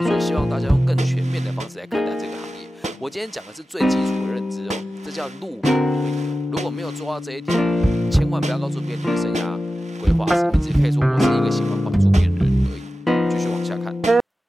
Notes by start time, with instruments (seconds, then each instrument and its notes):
0.00 hollow-body jazz guitar F3, brush sweep
0.05 hollow-body jazz guitar A#3 D#4
0.10 hollow-body jazz guitar G#4
0.37 upright bass A#2
0.69 upright bass C3
0.98 brush sweep, snare
1.60 snare
1.91 hollow-body jazz guitar A#3 D#4, brush sweep
1.95 hollow-body jazz guitar G#4
2.84 brush sweep, snare
3.78 hollow-body jazz guitar G3 C4, brush sweep
3.83 hollow-body jazz guitar D#4
4.70 brush sweep, snare
5.63 hollow-body jazz guitar D3 C4 F#4, brush sweep, snare
5.69 hollow-body jazz guitar A#4
6.57 brush sweep, snare
7.48 hollow-body jazz guitar F3, brush sweep, snare
7.54 hollow-body jazz guitar A#3 D4
7.83 upright bass A#2
8.14 upright bass D3
8.42 brush sweep, snare
9.04 hollow-body jazz guitar F3 A#3 D4
9.35 brush sweep, snare
10.07 upright bass E3
10.27 upright bass F3, brush sweep, snare
10.54 upright bass D#3
10.74 upright bass D3
11.01 upright bass C3
11.17 hollow-body jazz guitar D3 G#3 C4, brush sweep, snare
11.23 upright bass A#2, hollow-body jazz guitar F4
11.94 upright bass G2
12.14 upright bass F2, brush sweep, snare
12.41 upright bass C2
13.07 hollow-body jazz guitar F3 B3 D#4, brush sweep
14.04 tenor saxophone B3, brush sweep, snare